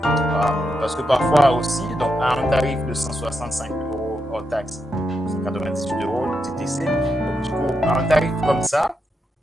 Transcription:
0.03 1.16 D#2 soft
0.03 1.15 D4 soft
0.03 1.15 A4 soft
0.03 0.39 F5 medium
0.03 0.39 A#5 medium
0.03 0.39 D6 medium
0.03 0.41 F6 medium
0.42 1.16 D#5 soft
0.42 1.16 A5 soft
0.42 1.16 C6 soft
0.42 1.19 D#6 medium
1.19 2.40 A1 soft
1.19 2.40 C4 soft
1.19 2.40 E4 soft
1.19 1.98 C5 medium
1.19 1.98 F5 soft
1.19 1.98 A5 soft
1.19 2.01 C6 medium
2.00 2.40 A4 soft
2.00 2.41 D5 soft
2.00 2.40 F5 soft
2.00 2.42 A5 medium
2.42 4.88 D2 soft
2.42 3.64 G4 soft
2.42 3.64 C5 soft
2.42 3.64 E5 soft
2.42 3.68 G5 soft
3.69 4.89 C4 soft
3.69 4.89 E4 soft
4.92 6.84 F#2 soft
5.26 5.79 G#3 soft
5.59 6.12 C#4 soft
5.90 6.43 E4 soft
5.90 6.87 A5 medium
6.23 6.75 B3 soft
6.23 6.84 G#5 soft
6.23 6.85 B5 soft
6.29 6.86 C#6 soft
6.29 6.88 E6 soft
6.56 6.88 C#3 soft
6.86 7.80 B1 soft
6.86 7.82 D5 medium
7.20 7.70 A3 soft
7.52 7.80 C#4 soft
7.52 7.80 F#4 soft
7.83 8.67 A1 soft
7.83 8.43 E5 medium
8.15 8.62 A3 soft
8.43 8.67 C#4 soft
8.43 8.67 F#4 soft
8.43 8.67 F#5 medium

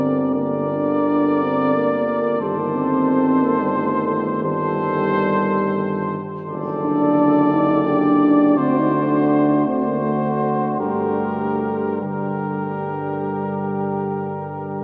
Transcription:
0.00 2.36 G1 soft
0.00 0.33 D3 soft
0.00 0.39 C4 medium
0.00 0.33 A#4 soft
0.00 0.33 D5 soft
0.35 2.36 D3 soft
0.35 0.74 A#3 medium
0.35 2.42 A#4 soft
0.35 2.36 D5 soft
0.72 1.44 D4 medium
1.42 1.75 C4 medium
1.76 2.44 A#3 medium
2.40 6.18 G1 medium
2.40 4.40 D#3 medium
2.40 2.61 G3 medium
2.40 4.27 A4 medium
2.40 4.40 C5 soft
2.60 2.77 A#3 medium
2.75 3.45 C4 medium
3.44 3.62 A#3 medium
3.61 3.79 G3 medium
3.77 4.46 A3 medium
4.44 6.18 D#3 medium
4.44 6.15 G3 medium
4.44 6.18 A4 medium
4.44 6.18 C5 medium
6.47 8.59 F#1 medium
6.47 8.54 D3 medium
6.47 7.83 A4 medium
6.47 8.59 D5 medium
6.83 7.53 D4 medium
7.52 7.89 D#4 medium
7.87 8.59 D4 medium
7.87 8.60 G4 soft
8.57 10.80 D2 medium
8.57 9.65 D3 soft
8.57 8.79 C4 medium
8.57 9.65 F#4 soft
8.57 9.67 C5 soft
8.78 8.94 D#4 medium
8.94 9.68 D4 medium
9.66 10.78 D3 soft
9.66 9.85 C4 medium
9.66 10.81 F#4 soft
9.66 10.78 C5 soft
9.86 10.05 A#3 medium
10.04 10.80 A3 medium
10.80 14.83 G2 soft
10.80 11.99 D3 soft
10.80 12.04 A3 medium
10.80 12.01 G4 soft
10.80 11.99 A#4 soft
12.01 14.83 D3 soft
12.01 14.83 G3 soft
12.01 14.83 G4 soft
12.01 14.83 A#4 soft

